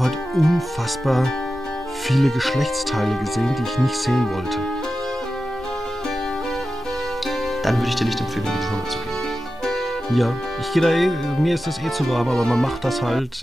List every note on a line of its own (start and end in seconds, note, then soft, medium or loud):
0.03 0.25 D4 medium
0.03 0.27 G4 medium
0.03 0.41 A#4 medium
0.03 0.42 D5 medium
0.03 0.43 G5 medium
0.03 0.43 A5 medium
0.26 0.66 D4 medium
0.26 0.68 F4 medium
0.42 0.82 A#4 soft
0.42 0.82 D5 medium
0.42 0.84 G5 soft
0.42 0.83 A5 medium
0.66 0.84 G4 medium
0.66 0.85 A#4 medium
0.83 1.06 D4 medium
0.83 1.05 A4 medium
0.83 1.23 A#4 soft
0.83 1.23 D5 soft
0.83 1.25 G5 soft
0.83 1.24 A5 medium
1.06 2.01 D4 medium
1.06 1.82 G4 medium
1.24 1.63 A#4 medium
1.24 1.64 D5 medium
1.24 1.65 G5 medium
1.24 1.65 A5 medium
1.64 2.03 A#4 medium
1.64 2.04 D5 medium
1.64 2.04 G5 medium
1.64 2.05 A5 medium
1.85 2.03 F4 medium
1.85 2.05 A4 medium
2.03 2.43 G4 medium
2.03 2.43 A#4 medium
2.03 2.44 A#4 medium
2.03 2.45 D5 medium
2.03 2.45 G5 medium
2.03 2.46 A5 soft
2.43 2.85 D#4 medium
2.43 2.82 G4 medium
2.43 2.85 G4 medium
2.43 2.81 C5 medium
2.43 2.86 C5 medium
2.43 2.87 D#5 medium
2.84 3.22 D#4 medium
2.84 3.07 D#4 soft
2.84 3.22 G4 medium
2.84 3.07 G4 medium
2.84 3.07 C5 soft
2.84 3.06 D#5 medium
3.07 3.24 G4 soft
3.07 3.25 C5 soft
3.07 3.25 D#5 soft
3.24 3.62 D#4 medium
3.24 3.47 D#4 medium
3.24 3.64 G4 medium
3.24 3.47 G4 medium
3.24 3.46 C5 medium
3.24 3.45 D#5 medium
3.46 3.65 G4 soft
3.46 3.65 C5 soft
3.46 3.65 D#5 soft
3.63 4.03 D#4 medium
3.63 4.04 D#4 medium
3.63 4.03 G#4 medium
3.63 4.05 G#4 medium
3.63 4.05 C5 medium
3.63 4.05 D#5 medium
4.03 4.24 D#4 medium
4.03 4.44 D#4 soft
4.03 4.27 G#4 medium
4.03 4.44 G#4 soft
4.03 4.45 C5 soft
4.03 4.45 D#5 medium
4.25 4.42 D#4 medium
4.25 4.43 G4 medium
4.43 4.81 D#4 medium
4.43 4.83 D#4 medium
4.43 4.84 G#4 medium
4.43 4.83 G#4 medium
4.43 4.83 C5 medium
4.43 4.84 D#5 medium
4.83 5.23 F4 medium
4.83 5.23 G#4 medium
4.83 5.24 G#4 medium
4.83 5.25 C5 medium
4.83 5.24 C5 medium
4.83 5.24 F5 loud
5.24 5.64 C4 medium
5.24 5.62 F4 medium
5.24 5.65 G4 medium
5.24 5.63 C5 medium
5.24 5.64 F5 medium
5.64 6.03 F4 medium
5.64 5.85 F4 medium
5.64 6.04 G#4 medium
5.64 5.85 G#4 medium
5.64 5.85 C5 medium
5.64 5.84 F5 medium
5.85 6.04 G#4 soft
5.85 6.04 C5 soft
5.85 6.03 F5 soft
6.02 6.43 D4 medium
6.02 6.44 D4 medium
6.02 6.44 G4 medium
6.02 6.44 B4 medium
6.02 6.45 D5 loud
6.43 6.84 D4 medium
6.43 6.65 G4 medium
6.43 6.84 G4 medium
6.43 6.67 B4 medium
6.43 6.85 B4 soft
6.43 6.86 D5 medium
6.64 6.83 F4 medium
6.64 6.84 G#4 medium
6.83 7.25 D4 medium
6.83 7.21 G4 medium
6.83 7.24 G4 soft
6.83 7.22 B4 medium
6.83 7.25 B4 medium
6.83 7.26 D5 medium
7.25 8.44 C4 medium
7.25 7.65 D4 medium
7.25 7.62 G4 medium
7.25 7.65 G4 medium
7.25 8.44 G4 medium
7.25 7.66 C5 medium
7.25 7.65 C5 medium
7.25 9.61 D5 medium
7.25 7.67 D5 loud
7.65 8.04 D4 soft
7.65 8.05 D4 medium
7.65 8.05 G4 medium
7.65 8.04 G4 medium
7.65 8.05 C5 medium
7.65 8.06 D5 medium
8.05 8.26 D4 medium
8.05 8.42 D4 medium
8.05 8.27 G4 medium
8.05 8.42 G4 medium
8.05 8.27 C5 medium
8.05 8.25 D5 medium
8.27 8.45 G4 soft
8.27 8.45 C5 soft
8.27 8.45 D5 soft
8.44 9.63 A3 medium
8.44 8.85 D4 medium
8.44 8.82 F#4 medium
8.44 9.62 F#4 medium
8.44 8.81 A4 medium
8.44 8.85 A4 medium
8.44 8.86 D5 medium
8.44 8.85 F#5 medium
8.84 9.22 D4 medium
8.84 9.04 F#4 medium
8.84 9.04 A4 medium
8.84 9.22 A4 medium
8.84 9.23 D5 medium
8.84 9.24 F#5 medium
9.06 9.36 F#4 medium
9.06 9.36 A4 medium
9.23 9.45 D4 medium
9.23 9.45 A4 medium
9.23 9.45 D5 medium
9.23 9.44 F#5 medium
9.45 9.63 A4 soft
9.45 9.62 D5 soft
9.45 9.63 F#5 soft
9.62 11.62 G3 medium
9.62 10.02 F4 medium
9.62 10.82 F4 medium
9.62 10.03 G4 medium
9.62 10.01 G4 medium
9.62 9.99 B4 medium
9.62 10.81 B4 medium
9.62 10.03 B4 loud
9.62 10.03 D5 loud
10.02 11.60 D4 medium
10.02 10.41 F4 medium
10.02 11.59 G4 medium
10.02 10.42 G4 medium
10.02 10.42 B4 medium
10.02 10.43 D5 medium
10.43 10.83 F4 soft
10.43 10.81 G4 medium
10.43 10.82 B4 medium
10.43 10.83 D5 medium
10.82 11.63 C4 medium
10.82 11.22 G4 loud
10.82 11.22 C5 loud
10.82 11.63 C5 medium
11.23 11.62 G4 medium
11.23 11.63 C5 medium
11.62 12.01 A3 medium
11.62 12.03 G4 medium
11.62 12.02 G4 medium
11.62 12.02 A4 medium
11.62 12.03 C#5 medium
11.62 12.04 E5 medium
11.84 12.03 F4 medium
11.84 12.03 A4 medium
12.02 13.19 A3 soft
12.02 12.43 D4 medium
12.02 12.26 D4 medium
12.02 12.24 F4 medium
12.02 13.19 F4 soft
12.02 12.43 A4 medium
12.02 13.19 D5 medium
12.02 12.44 D5 medium
12.02 12.45 F5 medium
12.25 12.43 G4 medium
12.25 12.46 A#4 medium
12.43 12.66 D4 soft
12.43 12.66 F4 medium
12.43 12.65 A4 medium
12.43 12.65 D5 medium
12.43 12.64 F5 medium
12.65 12.75 E4 medium
12.65 12.74 G4 medium
12.65 12.82 A4 soft
12.65 12.83 D5 soft
12.65 12.84 F5 soft
12.84 13.05 D4 medium
12.84 13.04 D4 medium
12.84 13.04 F4 medium
12.84 13.05 A4 medium
12.84 13.05 D5 medium
12.84 13.04 F5 soft
13.05 13.19 C4 medium
13.05 13.19 E4 medium
13.05 13.19 A4 soft
13.05 13.19 D5 soft
13.05 13.19 F5 soft